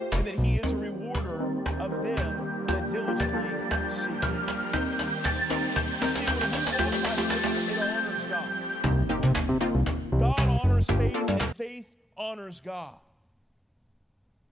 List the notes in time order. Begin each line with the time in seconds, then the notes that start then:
Already playing: A3 F4 G4
0.12 F1, cajon slap
0.38 B1
0.63 D#3 G3 A#3 C4 D#4 G4 A#4 G6, cajon bass, cajon slap, riser
1.15 A6, cajon bass, cajon slap
1.40 C4 D#4 A#4
1.66 G6, cajon bass, cajon slap
1.91 C4 D#4 A#4
2.17 G6, cajon bass, cajon slap
2.68 F3 A#3 D4 F4 G4 G6, cajon bass, cajon slap
2.82 cajon slap
3.07 A#3 F4 G4, cajon slap
3.20 A6, cajon bass, cajon slap
3.33 A#3 F4 A4, cajon slap
3.59 cajon slap
3.71 G6, cajon bass, cajon slap
3.85 cajon slap
4.10 cajon slap
4.22 F6, cajon bass, cajon slap
4.36 cajon slap
4.48 cajon slap
4.62 cajon slap
4.73 D#3 C4 D#4 G4 A#4 G6, cajon bass, cajon slap
4.99 cajon slap
5.25 A6, cajon bass, cajon slap, clap
5.38 cajon slap
5.50 C4 D#4 A#4, cajon slap, clap
5.64 cajon slap
5.76 G6, cajon bass, cajon slap
6.02 C4 D#4 A#4, cajon slap
6.15 cajon slap
6.27 G6, cajon bass, cajon slap, clap
6.41 cajon slap
6.53 cajon slap
6.67 cajon slap
6.72 A6
6.79 F3 A3 C4 F4 G4 G6, cajon bass, cajon slap
6.92 cajon slap
7.04 cajon slap
7.18 A3 F4 G4, cajon slap
7.30 A6, cajon slap, clap
7.43 A3 F4 G4, cajon slap
7.56 clap
7.69 cajon slap
7.82 G6
8.33 G6
8.84 C2 A#3 C4 D#4 G4, cajon bass, impact
8.98 cajon slap
9.09 A#3 C4 D#4 G4, cajon slap
9.23 C3, cajon slap
9.35 C3, cajon bass, cajon slap, clap
9.49 C3, cajon slap
9.60 A#3 C4 D#4 F4, cajon slap
9.74 C2, cajon slap
9.86 cajon bass
10.00 cajon slap
10.12 C2, cajon slap
10.26 cajon slap
10.38 C2, cajon bass, cajon slap, clap
10.51 cajon slap
10.63 F#1, cajon slap
10.77 cajon slap
10.89 G1 A#3 D4 F4 G4, cajon bass
11.03 cajon slap
11.14 A#3 D4 F4 A4, cajon slap
11.28 G2, cajon slap
11.40 G2, cajon bass, cajon slap, clap